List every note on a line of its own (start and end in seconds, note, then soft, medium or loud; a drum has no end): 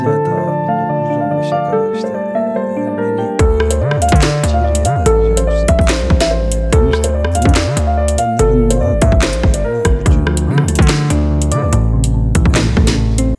0.00 1.69 A3 medium
0.00 3.35 A5 medium
0.06 0.46 D3 medium
0.06 1.71 F3 medium
0.06 3.36 D4 medium
0.06 0.35 A4 medium
0.27 1.31 F3 medium
0.37 0.46 C5 medium
0.48 0.88 D3 medium
0.48 0.65 D5 medium
0.68 1.73 A3 medium
0.68 0.86 F5 medium
0.89 1.30 D3 medium
0.89 1.19 D5 medium
1.10 1.73 D4 medium
1.20 1.29 F5 medium
1.31 1.73 D3 medium
1.31 1.48 D5 medium
1.52 1.73 D5 medium
1.52 1.69 F5 medium
1.72 3.38 A#2 medium
1.72 2.13 G3 medium
1.72 3.38 G3 medium
1.72 2.02 A4 medium
1.93 2.98 A3 medium
2.04 2.13 C5 medium
2.14 2.55 G3 medium
2.14 2.32 D5 medium
2.35 3.39 A#3 medium
2.35 2.52 E5 medium
2.56 2.96 G3 medium
2.56 2.85 C5 medium
2.77 3.39 D4 medium
2.87 2.96 D5 medium
2.97 3.39 G3 medium
2.97 3.37 A#4 medium
3.18 3.39 G4 medium
3.39 3.82 D2 loud
3.39 3.69 A4 loud
3.39 kick loud
3.39 closed hi-hat medium
3.60 cross-stick medium
3.70 3.79 C5 medium
3.70 closed hi-hat medium
3.81 3.98 D3 loud
3.81 3.98 D5 medium
3.91 cross-stick medium
3.97 4.11 D2 loud
4.02 4.19 F5 medium
4.02 closed hi-hat medium
4.09 4.42 D3 loud
4.09 kick medium
4.09 closed hi-hat medium
4.16 closed hi-hat soft
4.22 4.52 D5 medium
4.22 snare loud
4.22 clap medium
4.22 closed hi-hat medium
4.43 4.87 D2 loud
4.43 closed hi-hat medium
4.54 4.63 F5 medium
4.64 4.82 D5 medium
4.75 closed hi-hat medium
4.85 4.97 D3 loud
4.85 5.03 F5 medium
4.85 closed hi-hat medium
4.95 5.05 D2 loud
5.06 5.66 A1 loud
5.06 5.35 A4 loud
5.06 closed hi-hat medium
5.37 5.46 C5 medium
5.37 closed hi-hat medium
5.47 5.65 D5 medium
5.68 5.78 A1 loud
5.68 5.86 E5 medium
5.68 kick medium
5.68 closed hi-hat medium
5.79 6.01 A1 loud
5.79 kick medium
5.88 6.19 C5 medium
5.88 snare loud
5.88 clap medium
5.88 closed hi-hat medium
6.00 6.10 C2 loud
6.10 6.70 A1 loud
6.10 kick loud
6.20 6.29 E5 medium
6.20 snare medium
6.20 closed hi-hat medium
6.31 6.70 C5 medium
6.52 closed hi-hat medium
6.73 7.26 D2 loud
6.73 7.02 A4 loud
6.73 kick loud
6.73 closed hi-hat medium
6.93 cross-stick medium
7.04 7.13 C5 medium
7.04 closed hi-hat medium
7.14 7.32 D5 medium
7.25 7.37 F2 loud
7.25 cross-stick medium
7.35 7.45 D2 loud
7.35 7.53 F5 medium
7.35 closed hi-hat medium
7.42 7.68 F2 loud
7.42 kick medium
7.42 closed hi-hat medium
7.49 closed hi-hat soft
7.55 7.85 D5 medium
7.55 snare loud
7.55 clap medium
7.55 closed hi-hat medium
7.66 7.76 D3 loud
7.77 8.17 D2 loud
7.77 closed hi-hat medium
7.87 7.96 F5 medium
7.97 8.15 D5 medium
8.08 closed hi-hat medium
8.18 8.36 F5 medium
8.18 closed hi-hat medium
8.39 8.82 G1 loud
8.39 8.69 A4 loud
8.39 closed hi-hat medium
8.70 8.79 C5 medium
8.70 closed hi-hat medium
8.81 8.93 G2 loud
8.81 8.98 D5 medium
8.91 9.01 G1 loud
9.02 9.11 G2 loud
9.02 9.19 E5 medium
9.02 kick medium
9.02 closed hi-hat medium
9.12 9.34 G1 loud
9.12 kick medium
9.22 9.52 C5 loud
9.22 snare loud
9.22 clap medium
9.22 closed hi-hat medium
9.33 9.43 A#1 loud
9.33 closed hi-hat soft
9.43 9.63 G1 loud
9.43 kick loud
9.54 9.63 D5 medium
9.54 closed hi-hat medium
9.64 10.03 A#4 medium
9.85 10.05 G1 loud
9.85 kick medium
9.85 cross-stick medium
9.85 closed hi-hat medium
10.06 10.49 D2 loud
10.06 10.46 D3 loud
10.06 kick loud
10.06 closed hi-hat medium
10.27 11.31 F3 medium
10.27 cross-stick medium
10.37 closed hi-hat medium
10.47 10.88 D3 medium
10.47 10.65 D3 loud
10.58 cross-stick medium
10.63 10.78 D2 loud
10.68 11.73 A3 medium
10.68 closed hi-hat medium
10.75 11.09 D3 loud
10.75 kick medium
10.75 closed hi-hat medium
10.82 closed hi-hat soft
10.88 11.30 D3 medium
10.88 snare loud
10.88 clap medium
10.88 closed hi-hat medium
11.10 11.53 D2 loud
11.10 11.73 D4 medium
11.10 closed hi-hat medium
11.31 11.72 D3 medium
11.42 closed hi-hat medium
11.52 11.64 D3 loud
11.52 11.73 D5 medium
11.52 closed hi-hat medium
11.62 11.72 D2 loud
11.72 12.33 A1 loud
11.72 12.13 A2 loud
11.72 closed hi-hat medium
11.93 12.98 C3 medium
12.04 closed hi-hat medium
12.14 12.55 A2 medium
12.35 12.45 A1 loud
12.35 13.35 E3 medium
12.35 kick medium
12.35 closed hi-hat medium
12.45 12.68 A1 loud
12.45 kick medium
12.55 12.96 A2 medium
12.55 snare loud
12.55 clap medium
12.55 closed hi-hat medium
12.66 12.76 C2 loud
12.77 13.35 A1 loud
12.77 13.35 A3 medium
12.77 kick loud
12.87 snare medium
12.87 closed hi-hat medium
12.98 13.35 A2 medium
13.18 13.35 C4 medium
13.18 closed hi-hat medium